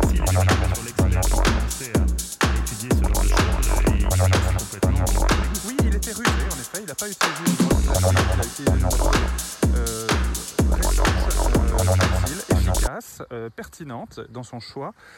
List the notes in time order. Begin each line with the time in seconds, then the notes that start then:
0.03 F#1, kick, closed hi-hat, shaker
0.16 closed hi-hat, shaker
0.27 F#2, open hi-hat, shaker
0.40 closed hi-hat, shaker
0.50 kick, clap, closed hi-hat, shaker
0.64 closed hi-hat, shaker
0.75 open hi-hat, shaker
0.88 closed hi-hat, shaker
0.99 F#2, kick, closed hi-hat, shaker
1.12 closed hi-hat, shaker
1.23 F#1, open hi-hat, shaker
1.36 F#1, closed hi-hat, shaker
1.46 kick, clap, closed hi-hat, shaker
1.60 closed hi-hat, shaker
1.71 open hi-hat, shaker
1.84 closed hi-hat, shaker
1.95 kick, closed hi-hat, shaker
2.08 closed hi-hat, shaker
2.19 open hi-hat, shaker
2.32 closed hi-hat, shaker
2.42 kick, clap, closed hi-hat, shaker
2.56 closed hi-hat, shaker
2.67 open hi-hat, shaker
2.80 closed hi-hat, shaker
2.91 kick, closed hi-hat, shaker
3.04 F#1, closed hi-hat, shaker
3.15 F#1, open hi-hat, shaker
3.28 closed hi-hat, shaker
3.38 F#2, kick, clap, closed hi-hat, shaker
3.52 F#1, closed hi-hat, shaker
3.63 open hi-hat, shaker
3.76 F#1, closed hi-hat, shaker
3.87 F#1, kick, closed hi-hat, shaker
4.00 closed hi-hat, shaker
4.11 F#2, open hi-hat, shaker
4.24 closed hi-hat, shaker
4.34 kick, clap, closed hi-hat, shaker
4.48 closed hi-hat, shaker
4.59 open hi-hat, shaker
4.72 closed hi-hat, shaker
4.83 F#2, kick, closed hi-hat, shaker
4.96 closed hi-hat, shaker
5.07 F#1, open hi-hat, shaker
5.20 F#1, closed hi-hat, shaker
5.30 kick, clap, closed hi-hat, shaker
5.44 closed hi-hat, shaker
5.55 open hi-hat, shaker
5.68 closed hi-hat, shaker
5.79 kick, closed hi-hat, shaker
5.92 closed hi-hat, shaker
6.03 open hi-hat, shaker
6.16 closed hi-hat, shaker
6.26 kick, clap, closed hi-hat, shaker
6.40 closed hi-hat, shaker
6.51 open hi-hat, shaker
6.64 closed hi-hat, shaker
6.75 closed hi-hat, shaker
6.88 closed hi-hat, shaker
6.99 open hi-hat, shaker
7.12 closed hi-hat, shaker
7.22 clap, closed hi-hat, shaker
7.36 closed hi-hat, shaker
7.47 snare, open hi-hat, shaker
7.60 snare, closed hi-hat, shaker
7.71 F#1, kick, closed hi-hat, ride, crash, shaker
7.84 closed hi-hat, shaker
7.95 F#2, open hi-hat, ride, shaker
8.08 closed hi-hat, shaker
8.18 kick, clap, closed hi-hat, ride, shaker
8.32 closed hi-hat, shaker
8.43 open hi-hat, ride, shaker
8.56 closed hi-hat, shaker
8.67 F#2, kick, closed hi-hat, ride, shaker
8.80 closed hi-hat, shaker
8.91 F#1, open hi-hat, ride, shaker
9.04 F#1, closed hi-hat, shaker
9.14 kick, clap, closed hi-hat, ride, shaker
9.28 closed hi-hat, shaker
9.39 open hi-hat, ride, shaker
9.52 closed hi-hat, shaker
9.63 kick, closed hi-hat, ride, shaker
9.76 closed hi-hat, shaker
9.87 open hi-hat, ride, shaker
10.00 closed hi-hat, shaker
10.10 kick, clap, closed hi-hat, ride, shaker
10.24 closed hi-hat, shaker
10.35 open hi-hat, ride, shaker
10.48 closed hi-hat, shaker
10.59 kick, closed hi-hat, ride, shaker
10.72 F#1, closed hi-hat, shaker
10.83 F#1, open hi-hat, ride, shaker
10.96 closed hi-hat, shaker
11.06 F#2, kick, clap, closed hi-hat, ride, shaker
11.20 F#1, closed hi-hat, shaker
11.31 open hi-hat, ride, shaker
11.44 F#1, closed hi-hat, shaker
11.55 F#1, kick, closed hi-hat, ride, shaker
11.68 closed hi-hat, shaker
11.79 F#2, open hi-hat, ride, shaker
11.92 closed hi-hat, shaker
12.02 kick, clap, closed hi-hat, ride, shaker
12.16 closed hi-hat, shaker
12.26 open hi-hat, ride, shaker
12.40 closed hi-hat, shaker
12.51 F#2, kick, closed hi-hat, ride, shaker
12.64 closed hi-hat, shaker
12.75 F#1, open hi-hat, ride, shaker